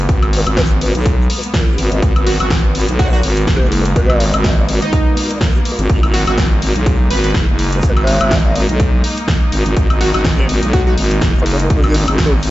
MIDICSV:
0, 0, Header, 1, 5, 480
1, 0, Start_track
1, 0, Key_signature, 5, "minor"
1, 0, Tempo, 483871
1, 88, Time_signature, 4, 2, 24, 8
1, 12395, End_track
2, 0, Start_track
2, 0, Title_t, "Digital synth lead"
2, 0, Program_c, 0, 84
2, 2248, Note_on_c, 0, 66, 88
2, 2334, Note_off_c, 0, 66, 0
2, 2383, Note_on_c, 0, 66, 77
2, 2450, Note_off_c, 0, 66, 0
2, 2969, Note_on_c, 0, 66, 92
2, 3055, Note_off_c, 0, 66, 0
2, 3104, Note_on_c, 0, 66, 81
2, 3171, Note_off_c, 0, 66, 0
2, 4784, Note_on_c, 0, 63, 91
2, 5263, Note_off_c, 0, 63, 0
2, 6087, Note_on_c, 0, 66, 90
2, 6174, Note_off_c, 0, 66, 0
2, 6223, Note_on_c, 0, 66, 78
2, 6290, Note_off_c, 0, 66, 0
2, 7049, Note_on_c, 0, 71, 86
2, 7135, Note_off_c, 0, 71, 0
2, 7183, Note_on_c, 0, 71, 79
2, 7250, Note_off_c, 0, 71, 0
2, 9928, Note_on_c, 0, 66, 89
2, 10014, Note_off_c, 0, 66, 0
2, 10063, Note_on_c, 0, 66, 77
2, 10130, Note_off_c, 0, 66, 0
2, 10649, Note_on_c, 0, 66, 92
2, 10735, Note_off_c, 0, 66, 0
2, 10783, Note_on_c, 0, 66, 76
2, 10850, Note_off_c, 0, 66, 0
2, 12395, End_track
3, 0, Start_track
3, 0, Title_t, "String section"
3, 0, Program_c, 1, 48
3, 0, Note_on_c, 1, 56, 80
3, 0, Note_on_c, 1, 58, 73
3, 0, Note_on_c, 1, 59, 84
3, 5836, Note_off_c, 1, 59, 0
3, 5849, Note_on_c, 1, 63, 89
3, 12395, Note_off_c, 1, 56, 0
3, 12395, Note_off_c, 1, 58, 0
3, 12395, Note_off_c, 1, 63, 0
3, 12395, End_track
4, 0, Start_track
4, 0, Title_t, "FM bass"
4, 0, Program_c, 2, 39
4, 88, Note_on_c, 2, 32, 103
4, 442, Note_off_c, 2, 32, 0
4, 463, Note_on_c, 2, 32, 101
4, 791, Note_off_c, 2, 32, 0
4, 808, Note_on_c, 2, 32, 100
4, 921, Note_off_c, 2, 32, 0
4, 942, Note_on_c, 2, 35, 99
4, 1271, Note_off_c, 2, 35, 0
4, 1767, Note_on_c, 2, 32, 95
4, 1881, Note_off_c, 2, 32, 0
4, 1903, Note_on_c, 2, 32, 101
4, 1991, Note_off_c, 2, 32, 0
4, 2008, Note_on_c, 2, 32, 102
4, 2121, Note_off_c, 2, 32, 0
4, 2142, Note_on_c, 2, 32, 99
4, 2361, Note_off_c, 2, 32, 0
4, 2382, Note_on_c, 2, 32, 95
4, 2711, Note_off_c, 2, 32, 0
4, 2728, Note_on_c, 2, 32, 98
4, 2841, Note_off_c, 2, 32, 0
4, 2862, Note_on_c, 2, 35, 96
4, 3191, Note_off_c, 2, 35, 0
4, 3208, Note_on_c, 2, 32, 100
4, 3431, Note_off_c, 2, 32, 0
4, 3448, Note_on_c, 2, 30, 93
4, 3561, Note_off_c, 2, 30, 0
4, 3583, Note_on_c, 2, 30, 98
4, 3911, Note_off_c, 2, 30, 0
4, 3928, Note_on_c, 2, 32, 107
4, 4281, Note_off_c, 2, 32, 0
4, 4303, Note_on_c, 2, 32, 101
4, 4631, Note_off_c, 2, 32, 0
4, 4648, Note_on_c, 2, 32, 100
4, 4761, Note_off_c, 2, 32, 0
4, 5743, Note_on_c, 2, 32, 96
4, 5831, Note_off_c, 2, 32, 0
4, 5848, Note_on_c, 2, 32, 101
4, 5961, Note_off_c, 2, 32, 0
4, 5983, Note_on_c, 2, 32, 104
4, 6201, Note_off_c, 2, 32, 0
4, 6223, Note_on_c, 2, 32, 98
4, 6551, Note_off_c, 2, 32, 0
4, 6568, Note_on_c, 2, 32, 97
4, 6681, Note_off_c, 2, 32, 0
4, 6703, Note_on_c, 2, 35, 98
4, 7031, Note_off_c, 2, 35, 0
4, 7048, Note_on_c, 2, 32, 98
4, 7271, Note_off_c, 2, 32, 0
4, 7288, Note_on_c, 2, 30, 98
4, 7401, Note_off_c, 2, 30, 0
4, 7423, Note_on_c, 2, 30, 97
4, 7751, Note_off_c, 2, 30, 0
4, 7768, Note_on_c, 2, 32, 105
4, 8121, Note_off_c, 2, 32, 0
4, 8143, Note_on_c, 2, 32, 93
4, 8471, Note_off_c, 2, 32, 0
4, 8488, Note_on_c, 2, 32, 100
4, 8601, Note_off_c, 2, 32, 0
4, 8622, Note_on_c, 2, 35, 101
4, 8951, Note_off_c, 2, 35, 0
4, 9448, Note_on_c, 2, 32, 96
4, 9561, Note_off_c, 2, 32, 0
4, 9582, Note_on_c, 2, 32, 101
4, 9671, Note_off_c, 2, 32, 0
4, 9688, Note_on_c, 2, 32, 102
4, 9801, Note_off_c, 2, 32, 0
4, 9822, Note_on_c, 2, 32, 100
4, 10041, Note_off_c, 2, 32, 0
4, 10062, Note_on_c, 2, 32, 99
4, 10391, Note_off_c, 2, 32, 0
4, 10408, Note_on_c, 2, 32, 102
4, 10521, Note_off_c, 2, 32, 0
4, 10542, Note_on_c, 2, 35, 96
4, 10871, Note_off_c, 2, 35, 0
4, 10888, Note_on_c, 2, 32, 99
4, 11111, Note_off_c, 2, 32, 0
4, 11128, Note_on_c, 2, 30, 97
4, 11241, Note_off_c, 2, 30, 0
4, 11263, Note_on_c, 2, 30, 98
4, 11591, Note_off_c, 2, 30, 0
4, 11608, Note_on_c, 2, 32, 104
4, 11961, Note_off_c, 2, 32, 0
4, 11983, Note_on_c, 2, 32, 97
4, 12311, Note_off_c, 2, 32, 0
4, 12328, Note_on_c, 2, 32, 98
4, 12395, Note_off_c, 2, 32, 0
4, 12395, End_track
5, 0, Start_track
5, 0, Title_t, "Drums"
5, 88, Note_on_c, 9, 36, 121
5, 88, Note_on_c, 9, 42, 67
5, 187, Note_off_c, 9, 42, 0
5, 188, Note_off_c, 9, 36, 0
5, 223, Note_on_c, 9, 42, 38
5, 223, Note_on_c, 9, 76, 61
5, 322, Note_off_c, 9, 42, 0
5, 322, Note_off_c, 9, 76, 0
5, 328, Note_on_c, 9, 46, 105
5, 427, Note_off_c, 9, 46, 0
5, 463, Note_on_c, 9, 42, 55
5, 463, Note_on_c, 9, 76, 65
5, 562, Note_off_c, 9, 42, 0
5, 562, Note_off_c, 9, 76, 0
5, 565, Note_on_c, 9, 38, 127
5, 568, Note_on_c, 9, 36, 115
5, 569, Note_on_c, 9, 42, 69
5, 664, Note_off_c, 9, 38, 0
5, 668, Note_off_c, 9, 36, 0
5, 668, Note_off_c, 9, 42, 0
5, 808, Note_on_c, 9, 46, 113
5, 907, Note_off_c, 9, 46, 0
5, 943, Note_on_c, 9, 42, 54
5, 1042, Note_off_c, 9, 42, 0
5, 1048, Note_on_c, 9, 36, 127
5, 1048, Note_on_c, 9, 42, 71
5, 1147, Note_off_c, 9, 36, 0
5, 1148, Note_off_c, 9, 42, 0
5, 1288, Note_on_c, 9, 46, 112
5, 1387, Note_off_c, 9, 46, 0
5, 1423, Note_on_c, 9, 42, 59
5, 1522, Note_off_c, 9, 42, 0
5, 1525, Note_on_c, 9, 38, 125
5, 1528, Note_on_c, 9, 36, 115
5, 1529, Note_on_c, 9, 42, 66
5, 1624, Note_off_c, 9, 38, 0
5, 1627, Note_off_c, 9, 36, 0
5, 1628, Note_off_c, 9, 42, 0
5, 1768, Note_on_c, 9, 46, 106
5, 1867, Note_off_c, 9, 46, 0
5, 1903, Note_on_c, 9, 42, 53
5, 2002, Note_off_c, 9, 42, 0
5, 2008, Note_on_c, 9, 36, 127
5, 2009, Note_on_c, 9, 42, 66
5, 2107, Note_off_c, 9, 36, 0
5, 2108, Note_off_c, 9, 42, 0
5, 2143, Note_on_c, 9, 42, 37
5, 2143, Note_on_c, 9, 76, 65
5, 2243, Note_off_c, 9, 42, 0
5, 2243, Note_off_c, 9, 76, 0
5, 2248, Note_on_c, 9, 46, 108
5, 2347, Note_off_c, 9, 46, 0
5, 2383, Note_on_c, 9, 42, 55
5, 2383, Note_on_c, 9, 76, 63
5, 2482, Note_off_c, 9, 42, 0
5, 2482, Note_off_c, 9, 76, 0
5, 2484, Note_on_c, 9, 38, 127
5, 2488, Note_on_c, 9, 36, 111
5, 2488, Note_on_c, 9, 42, 66
5, 2584, Note_off_c, 9, 38, 0
5, 2587, Note_off_c, 9, 42, 0
5, 2588, Note_off_c, 9, 36, 0
5, 2728, Note_on_c, 9, 46, 113
5, 2827, Note_off_c, 9, 46, 0
5, 2863, Note_on_c, 9, 42, 53
5, 2962, Note_off_c, 9, 42, 0
5, 2968, Note_on_c, 9, 36, 127
5, 2968, Note_on_c, 9, 42, 68
5, 3067, Note_off_c, 9, 42, 0
5, 3068, Note_off_c, 9, 36, 0
5, 3208, Note_on_c, 9, 46, 109
5, 3307, Note_off_c, 9, 46, 0
5, 3343, Note_on_c, 9, 42, 54
5, 3442, Note_off_c, 9, 42, 0
5, 3445, Note_on_c, 9, 38, 117
5, 3448, Note_on_c, 9, 36, 116
5, 3448, Note_on_c, 9, 42, 68
5, 3544, Note_off_c, 9, 38, 0
5, 3547, Note_off_c, 9, 42, 0
5, 3548, Note_off_c, 9, 36, 0
5, 3688, Note_on_c, 9, 46, 107
5, 3788, Note_off_c, 9, 46, 0
5, 3824, Note_on_c, 9, 42, 50
5, 3923, Note_off_c, 9, 42, 0
5, 3929, Note_on_c, 9, 36, 118
5, 3929, Note_on_c, 9, 42, 62
5, 4028, Note_off_c, 9, 36, 0
5, 4028, Note_off_c, 9, 42, 0
5, 4064, Note_on_c, 9, 42, 36
5, 4064, Note_on_c, 9, 76, 68
5, 4163, Note_off_c, 9, 42, 0
5, 4163, Note_off_c, 9, 76, 0
5, 4169, Note_on_c, 9, 46, 109
5, 4268, Note_off_c, 9, 46, 0
5, 4304, Note_on_c, 9, 42, 50
5, 4304, Note_on_c, 9, 76, 68
5, 4403, Note_off_c, 9, 42, 0
5, 4403, Note_off_c, 9, 76, 0
5, 4405, Note_on_c, 9, 38, 116
5, 4408, Note_on_c, 9, 36, 116
5, 4409, Note_on_c, 9, 42, 64
5, 4505, Note_off_c, 9, 38, 0
5, 4508, Note_off_c, 9, 36, 0
5, 4508, Note_off_c, 9, 42, 0
5, 4649, Note_on_c, 9, 46, 108
5, 4748, Note_off_c, 9, 46, 0
5, 4784, Note_on_c, 9, 42, 51
5, 4883, Note_off_c, 9, 42, 0
5, 4888, Note_on_c, 9, 36, 127
5, 4889, Note_on_c, 9, 42, 64
5, 4988, Note_off_c, 9, 36, 0
5, 4988, Note_off_c, 9, 42, 0
5, 5129, Note_on_c, 9, 46, 106
5, 5228, Note_off_c, 9, 46, 0
5, 5264, Note_on_c, 9, 42, 55
5, 5363, Note_off_c, 9, 42, 0
5, 5365, Note_on_c, 9, 38, 119
5, 5368, Note_on_c, 9, 36, 118
5, 5369, Note_on_c, 9, 42, 63
5, 5464, Note_off_c, 9, 38, 0
5, 5468, Note_off_c, 9, 36, 0
5, 5468, Note_off_c, 9, 42, 0
5, 5609, Note_on_c, 9, 46, 107
5, 5708, Note_off_c, 9, 46, 0
5, 5743, Note_on_c, 9, 42, 48
5, 5843, Note_off_c, 9, 42, 0
5, 5848, Note_on_c, 9, 36, 119
5, 5849, Note_on_c, 9, 42, 64
5, 5947, Note_off_c, 9, 36, 0
5, 5948, Note_off_c, 9, 42, 0
5, 5983, Note_on_c, 9, 42, 34
5, 5983, Note_on_c, 9, 76, 70
5, 6083, Note_off_c, 9, 42, 0
5, 6083, Note_off_c, 9, 76, 0
5, 6088, Note_on_c, 9, 46, 108
5, 6188, Note_off_c, 9, 46, 0
5, 6224, Note_on_c, 9, 42, 53
5, 6224, Note_on_c, 9, 76, 71
5, 6323, Note_off_c, 9, 42, 0
5, 6323, Note_off_c, 9, 76, 0
5, 6325, Note_on_c, 9, 38, 119
5, 6328, Note_on_c, 9, 36, 111
5, 6329, Note_on_c, 9, 42, 66
5, 6424, Note_off_c, 9, 38, 0
5, 6427, Note_off_c, 9, 36, 0
5, 6428, Note_off_c, 9, 42, 0
5, 6569, Note_on_c, 9, 46, 102
5, 6668, Note_off_c, 9, 46, 0
5, 6703, Note_on_c, 9, 42, 50
5, 6802, Note_off_c, 9, 42, 0
5, 6808, Note_on_c, 9, 36, 127
5, 6809, Note_on_c, 9, 42, 66
5, 6907, Note_off_c, 9, 36, 0
5, 6908, Note_off_c, 9, 42, 0
5, 7048, Note_on_c, 9, 46, 103
5, 7147, Note_off_c, 9, 46, 0
5, 7183, Note_on_c, 9, 42, 56
5, 7282, Note_off_c, 9, 42, 0
5, 7285, Note_on_c, 9, 38, 114
5, 7288, Note_on_c, 9, 36, 109
5, 7288, Note_on_c, 9, 42, 63
5, 7384, Note_off_c, 9, 38, 0
5, 7387, Note_off_c, 9, 36, 0
5, 7387, Note_off_c, 9, 42, 0
5, 7528, Note_on_c, 9, 46, 98
5, 7627, Note_off_c, 9, 46, 0
5, 7663, Note_on_c, 9, 42, 53
5, 7762, Note_off_c, 9, 42, 0
5, 7768, Note_on_c, 9, 36, 116
5, 7768, Note_on_c, 9, 42, 67
5, 7867, Note_off_c, 9, 36, 0
5, 7867, Note_off_c, 9, 42, 0
5, 7902, Note_on_c, 9, 42, 36
5, 7902, Note_on_c, 9, 76, 67
5, 8002, Note_off_c, 9, 42, 0
5, 8002, Note_off_c, 9, 76, 0
5, 8008, Note_on_c, 9, 46, 101
5, 8107, Note_off_c, 9, 46, 0
5, 8142, Note_on_c, 9, 42, 54
5, 8142, Note_on_c, 9, 76, 69
5, 8241, Note_off_c, 9, 42, 0
5, 8241, Note_off_c, 9, 76, 0
5, 8244, Note_on_c, 9, 38, 115
5, 8248, Note_on_c, 9, 36, 106
5, 8248, Note_on_c, 9, 42, 69
5, 8343, Note_off_c, 9, 38, 0
5, 8347, Note_off_c, 9, 36, 0
5, 8347, Note_off_c, 9, 42, 0
5, 8487, Note_on_c, 9, 46, 103
5, 8586, Note_off_c, 9, 46, 0
5, 8622, Note_on_c, 9, 42, 53
5, 8722, Note_off_c, 9, 42, 0
5, 8727, Note_on_c, 9, 42, 69
5, 8728, Note_on_c, 9, 36, 122
5, 8827, Note_off_c, 9, 36, 0
5, 8827, Note_off_c, 9, 42, 0
5, 8967, Note_on_c, 9, 46, 102
5, 9066, Note_off_c, 9, 46, 0
5, 9102, Note_on_c, 9, 42, 55
5, 9201, Note_off_c, 9, 42, 0
5, 9204, Note_on_c, 9, 38, 115
5, 9207, Note_on_c, 9, 42, 66
5, 9208, Note_on_c, 9, 36, 107
5, 9303, Note_off_c, 9, 38, 0
5, 9307, Note_off_c, 9, 36, 0
5, 9307, Note_off_c, 9, 42, 0
5, 9447, Note_on_c, 9, 46, 103
5, 9546, Note_off_c, 9, 46, 0
5, 9582, Note_on_c, 9, 42, 55
5, 9681, Note_off_c, 9, 42, 0
5, 9688, Note_on_c, 9, 36, 116
5, 9688, Note_on_c, 9, 42, 69
5, 9787, Note_off_c, 9, 36, 0
5, 9787, Note_off_c, 9, 42, 0
5, 9822, Note_on_c, 9, 42, 37
5, 9822, Note_on_c, 9, 76, 68
5, 9922, Note_off_c, 9, 42, 0
5, 9922, Note_off_c, 9, 76, 0
5, 9927, Note_on_c, 9, 46, 99
5, 10027, Note_off_c, 9, 46, 0
5, 10062, Note_on_c, 9, 42, 53
5, 10062, Note_on_c, 9, 76, 66
5, 10161, Note_off_c, 9, 42, 0
5, 10161, Note_off_c, 9, 76, 0
5, 10164, Note_on_c, 9, 38, 119
5, 10167, Note_on_c, 9, 42, 71
5, 10168, Note_on_c, 9, 36, 105
5, 10263, Note_off_c, 9, 38, 0
5, 10267, Note_off_c, 9, 36, 0
5, 10267, Note_off_c, 9, 42, 0
5, 10407, Note_on_c, 9, 46, 108
5, 10506, Note_off_c, 9, 46, 0
5, 10542, Note_on_c, 9, 42, 55
5, 10641, Note_off_c, 9, 42, 0
5, 10648, Note_on_c, 9, 36, 117
5, 10648, Note_on_c, 9, 42, 70
5, 10747, Note_off_c, 9, 36, 0
5, 10747, Note_off_c, 9, 42, 0
5, 10888, Note_on_c, 9, 46, 95
5, 10987, Note_off_c, 9, 46, 0
5, 11023, Note_on_c, 9, 42, 58
5, 11122, Note_off_c, 9, 42, 0
5, 11124, Note_on_c, 9, 38, 113
5, 11128, Note_on_c, 9, 36, 104
5, 11128, Note_on_c, 9, 42, 69
5, 11223, Note_off_c, 9, 38, 0
5, 11227, Note_off_c, 9, 36, 0
5, 11227, Note_off_c, 9, 42, 0
5, 11368, Note_on_c, 9, 46, 98
5, 11467, Note_off_c, 9, 46, 0
5, 11503, Note_on_c, 9, 42, 52
5, 11602, Note_off_c, 9, 42, 0
5, 11608, Note_on_c, 9, 36, 120
5, 11608, Note_on_c, 9, 42, 72
5, 11707, Note_off_c, 9, 36, 0
5, 11707, Note_off_c, 9, 42, 0
5, 11743, Note_on_c, 9, 42, 39
5, 11743, Note_on_c, 9, 76, 65
5, 11842, Note_off_c, 9, 42, 0
5, 11842, Note_off_c, 9, 76, 0
5, 11848, Note_on_c, 9, 46, 103
5, 11947, Note_off_c, 9, 46, 0
5, 11983, Note_on_c, 9, 42, 60
5, 11983, Note_on_c, 9, 76, 66
5, 12082, Note_off_c, 9, 42, 0
5, 12082, Note_off_c, 9, 76, 0
5, 12084, Note_on_c, 9, 38, 121
5, 12088, Note_on_c, 9, 36, 103
5, 12088, Note_on_c, 9, 42, 75
5, 12184, Note_off_c, 9, 38, 0
5, 12187, Note_off_c, 9, 36, 0
5, 12187, Note_off_c, 9, 42, 0
5, 12328, Note_on_c, 9, 46, 104
5, 12395, Note_off_c, 9, 46, 0
5, 12395, End_track
0, 0, End_of_file